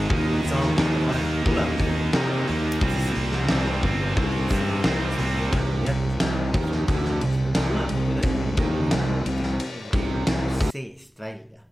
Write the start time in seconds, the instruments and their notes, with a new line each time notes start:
0.10 fingered electric bass D#2, overdriven electric guitar D#3 A#3 D#4, kick, open hi-hat
0.44 fingered electric bass D#2, open hi-hat
0.61 snare
0.78 fingered electric bass D#2, overdriven electric guitar D#3 A#3 D#4, snare, open hi-hat
1.12 fingered electric bass D#2, overdriven electric guitar D#3 A#3 D#4, open hi-hat
1.45 fingered electric bass D#2, overdriven electric guitar D#3 A#3 D#4, kick, open hi-hat
1.79 fingered electric bass D#2, kick, open hi-hat
2.13 fingered electric bass C3, overdriven electric guitar D#3 A#3 D#4, snare, open hi-hat
2.47 fingered electric bass D#2, overdriven electric guitar D#3 A#3 D#4, open hi-hat
2.81 fingered electric bass C2, overdriven electric guitar C3 G3 C4, kick, open hi-hat
3.15 fingered electric bass C2, open hi-hat
3.32 snare
3.49 fingered electric bass C2, overdriven electric guitar C3 G3 C4, snare, open hi-hat
3.83 fingered electric bass G1, overdriven electric guitar C3 G3 C4, kick, open hi-hat
4.17 fingered electric bass C2, overdriven electric guitar C3 G3 C4, kick, open hi-hat
4.50 fingered electric bass G2, kick, open hi-hat
4.84 fingered electric bass C2, overdriven electric guitar C3 G3 C4, snare, open hi-hat
5.18 fingered electric bass C2, overdriven electric guitar C3 G3 C4, open hi-hat
5.53 fingered electric bass C2, overdriven electric guitar C3, kick, ride
5.86 fingered electric bass C2, overdriven electric guitar C3, ride
6.20 fingered electric bass C2, overdriven electric guitar C3, snare, ride
6.54 fingered electric bass D#2, overdriven electric guitar D#3, kick, ride
6.71 snare
6.88 fingered electric bass D2, overdriven electric guitar D3, kick, ride
7.05 snare
7.21 fingered electric bass C2, overdriven electric guitar C3, ride
7.55 fingered electric bass C2, overdriven electric guitar C3, snare, ride
7.89 fingered electric bass C2, overdriven electric guitar C3, ride
8.22 fingered electric bass C2, overdriven electric guitar C3, kick, ride
8.57 fingered electric bass D#2, overdriven electric guitar D#3, kick, ride
8.91 fingered electric bass C2, overdriven electric guitar C3, snare, ride
9.26 fingered electric bass C2, overdriven electric guitar C3, ride
9.43 snare
9.60 ride
9.93 fingered electric bass C2, overdriven electric guitar C3, kick, ride
10.27 fingered electric bass C2, overdriven electric guitar C3, snare, ride
10.60 fingered electric bass D2, overdriven electric guitar D3, kick, ride